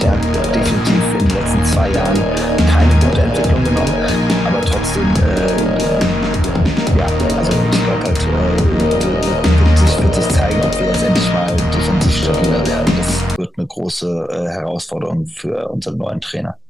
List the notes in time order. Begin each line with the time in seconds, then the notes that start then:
Already playing: D#3 A#3 D#4 A#4 D#5
0.01 D#1 G#5, kick, closed hi-hat
0.13 D#1
0.23 closed hi-hat
0.34 F#1, closed hi-hat
0.44 closed hi-hat
0.65 A#1, open hi-hat
0.87 snare, closed hi-hat
1.20 kick, closed hi-hat
1.30 D#1, closed hi-hat
1.73 kick, closed hi-hat
1.94 D#1, closed hi-hat
2.05 closed hi-hat
2.15 closed hi-hat
2.37 open hi-hat
2.58 D#2, snare, closed hi-hat
2.80 snare
2.91 closed hi-hat
3.01 D#1, closed hi-hat
3.13 A#1, kick
3.44 D#1, kick, closed hi-hat
3.55 D#1
3.65 closed hi-hat
3.77 F#1, closed hi-hat
3.87 closed hi-hat
4.08 A#1, open hi-hat
4.30 snare, closed hi-hat
4.63 kick, closed hi-hat
4.73 D#1, closed hi-hat
5.15 kick, closed hi-hat
5.37 D#1, closed hi-hat
5.48 closed hi-hat
5.58 closed hi-hat
5.80 open hi-hat
6.01 F#1, snare, closed hi-hat
6.23 snare
6.34 kick, closed hi-hat
6.44 F1, closed hi-hat
6.55 kick, high tom
6.65 snare
6.77 snare
6.87 D#1 D#5, kick, closed hi-hat
6.98 D#1
7.08 closed hi-hat
7.20 F#1, closed hi-hat
7.30 closed hi-hat
7.51 A#1, open hi-hat
7.73 snare, closed hi-hat
8.05 kick, closed hi-hat
8.15 D#1, closed hi-hat
8.58 kick, closed hi-hat
8.80 D#1, closed hi-hat
8.91 closed hi-hat
9.01 closed hi-hat
9.23 open hi-hat
9.44 D#2, snare, closed hi-hat
9.65 snare
9.77 closed hi-hat
9.87 D#1, closed hi-hat
9.98 A#1, kick
10.30 D#1, kick, closed hi-hat
10.41 D#1
10.51 closed hi-hat
10.63 F#1, closed hi-hat
10.73 closed hi-hat
10.94 A#1, open hi-hat
11.15 snare, closed hi-hat
11.48 kick, closed hi-hat
11.58 D#1, closed hi-hat
12.01 kick, closed hi-hat
12.23 D#1, closed hi-hat
12.34 closed hi-hat
12.44 closed hi-hat
12.65 open hi-hat
12.87 F1, snare, closed hi-hat
13.08 snare
13.20 closed hi-hat
13.30 F#1, closed hi-hat